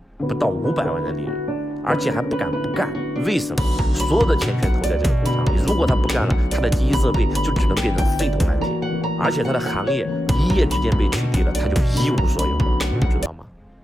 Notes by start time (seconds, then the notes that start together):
0.20 D3 B3 B4
0.25 F#4
0.43 A#4
0.51 D3 B3
0.56 E4
0.64 B4
0.82 D3 B3 B4
0.87 E4
1.06 F#4
1.27 F#4
1.48 D4
1.87 D3 B3 B4
1.93 C#4
2.11 A#4
2.19 D3 B3
2.25 C#4
2.32 B4
2.50 D3 B3 B4
2.55 E4
2.74 F#4
2.92 D3 B3 F#4
2.98 F#4
3.16 D4
3.55 B1 D3 B3 B5, kick, closed hi-hat, crash
3.61 F#4
3.78 B1 A#5, kick
3.86 D3 B3
3.92 F#4
4.00 B5, closed hi-hat
4.18 B1 D3 B3 B5, kick
4.24 F#4
4.41 B2 F#5, snare, clap, closed hi-hat
4.60 B1 D3 B3 F#5, kick, closed hi-hat
4.66 F#4
4.83 D5, closed hi-hat
4.94 D2
5.04 B2, kick, closed hi-hat
5.23 D3 B3 B5, closed hi-hat
5.29 F#4
5.47 B1 A#5, kick
5.54 D3 B3
5.60 C#4
5.68 B5, closed hi-hat
5.78 D2
5.86 B1 D3 B3 B5, kick
5.92 F#4
6.10 F#5, snare, clap, closed hi-hat
6.20 B2
6.30 B1 F#5, kick
6.51 D5, closed hi-hat
6.70 B1 D3 B3, kick, closed hi-hat
6.75 F#4
6.91 G1 D3 B3 B5, kick, closed hi-hat
6.96 G4
7.14 G1 A#5, kick
7.22 D3 B3
7.28 G4
7.35 B5, closed hi-hat
7.53 G1 D3 B3 B5, kick
7.59 F#4
7.77 B1 G5, snare, clap, closed hi-hat
7.88 G1
7.96 G1 D3 B3 G5, kick, closed hi-hat
8.02 E4
8.19 D5, closed hi-hat
8.40 C#2, kick, closed hi-hat
8.59 E3 A#3 A#5
8.64 F#4
8.82 F#5
8.90 E3 A#3
8.96 F#4
9.04 A#5
9.21 E3 A#3 A#5
9.27 F#4
9.45 F#5
9.66 F#5
9.87 C#5
10.05 E3 A#3
10.11 C#4
10.27 B1 D3 B3 B5, kick, closed hi-hat
10.32 F#4
10.50 B1 A#5, kick
10.58 D3 B3
10.63 F#4
10.71 B5, closed hi-hat
10.89 B1 D3 B3 B5, kick
10.95 F#4
11.13 B2 F#5, snare, clap, closed hi-hat
11.31 B1 D3 B3 F#5, kick, closed hi-hat
11.37 F#4
11.55 D5, closed hi-hat
11.65 D2
11.76 B2, kick, closed hi-hat
11.94 D3 B3 B5, closed hi-hat
12.00 F#4
12.18 B1 A#5, kick
12.25 D3 B3
12.31 C#4
12.39 B5, closed hi-hat
12.49 D2
12.57 B1 D3 B3 B5, kick
12.63 F#4
12.81 F#5, snare, clap, closed hi-hat
12.91 B2
13.02 B1 F#5, kick
13.22 D5, closed hi-hat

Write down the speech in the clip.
不到五百万的利润，而且还不敢不干。为什么？所有的钱全投在这个工厂里，如果他不干了，他的机器设备就只能变成废铜烂铁，而且他的行业一夜之间被取缔了，他就一无所有了。你们知道吗？